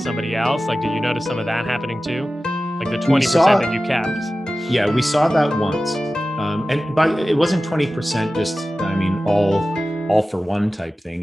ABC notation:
X:1
M:6/8
L:1/16
Q:3/8=48
K:Ephr
V:1 name="Mandolin"
^G2 A4 B4 z2 | c2 d f e2 f2 g2 f2 | e2 d c B d ^B6 | ^G3 A B d c2 B A G2 |]
V:2 name="Nylon-string guitar"
E,2 ^G,2 [G,D]2 [G,D]2 G,2 [G,D]2 | F,2 A,2 [A,F]2 [A,F]2 A,2 [A,F]2 | D,2 A,2 [A,F]2 ^D,2 A,2 [A,^F]2 | E,2 B,2 [B,E]2 E,2 D2 [DE]2 |]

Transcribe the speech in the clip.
somebody else? Like, did you notice some of that happening too? Like the 20% saw, that you kept? Yeah, we saw that once. Um, and by it wasn't 20% just, I mean, all all for one type thing.